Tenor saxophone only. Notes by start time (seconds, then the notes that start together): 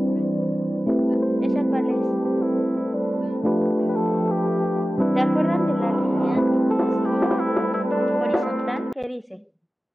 1.22 C5
1.39 B4
1.90 G4
2.25 G4
2.42 E4
2.76 E4
2.93 D4
3.89 B4
3.96 A4
4.31 G4
4.99 E4
6.71 A4
7.05 G4
7.39 E4
7.74 E4
7.91 D4
8.25 D4
8.42 C4